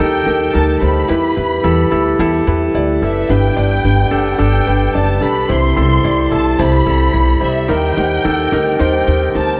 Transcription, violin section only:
0.00 0.51 G5 loud
0.55 0.82 A5 medium
0.82 2.43 B5 medium
3.03 3.28 E5 medium
3.30 4.39 G5 loud
4.41 4.91 G5 loud
4.96 5.21 A5 medium
5.24 5.50 B5 medium
5.52 6.33 C6 loud
6.34 6.58 A5 loud
6.61 7.43 B5 loud
7.44 7.71 E5 medium
7.71 8.77 G5 loud
8.81 9.32 G5 medium
9.37 9.59 A5 medium

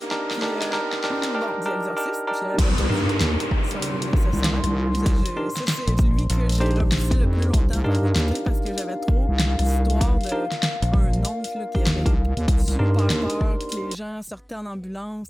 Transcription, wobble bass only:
2.58 2.75 C2 loud
2.78 2.88 C2 medium
2.90 3.19 G2 loud
3.21 3.37 D#2 medium
4.33 4.60 C2 loud
4.64 5.22 C2 loud
7.23 7.52 F2 loud
7.53 7.70 C2 loud
7.73 7.83 C2 loud
7.85 8.14 G2 loud
8.15 8.32 D#2 loud
9.28 9.56 C2 loud
9.59 10.17 C2 loud
12.06 12.34 C2 loud
12.37 12.46 D#2 loud
12.48 12.65 C2 loud
12.68 12.77 C2 loud
12.79 13.08 G2 loud
13.10 13.27 D#2 loud

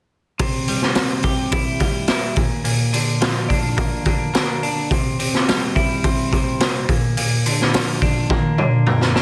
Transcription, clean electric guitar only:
0.39 1.81 C3 medium
0.68 1.79 G3 medium
0.95 2.37 C4 medium
1.24 2.37 G4 medium
1.52 2.07 E4 medium
1.80 2.37 G3 medium
2.08 2.37 E4 medium
2.36 2.63 A#2 medium
2.64 4.06 A#2 medium
2.93 4.06 D3 medium
3.21 4.62 F3 medium
3.49 4.62 D4 medium
3.77 4.33 A#3 medium
4.07 4.91 D3 medium
4.34 4.90 A#3 medium
4.63 4.91 D4 medium
4.91 5.18 C3 medium
5.19 6.31 C3 medium
5.48 6.89 G3 medium
5.76 6.88 E4 medium
6.04 6.59 C4 medium
6.32 6.88 C3 medium
6.61 6.88 C4 medium
6.89 7.16 A#2 medium
7.17 8.58 A#2 medium
7.46 8.58 D3 medium
7.74 9.14 F3 medium
8.02 9.15 D4 medium
8.30 8.86 A#3 medium
8.59 9.22 D3 medium
8.87 9.22 A#3 medium
9.16 9.22 D4 medium

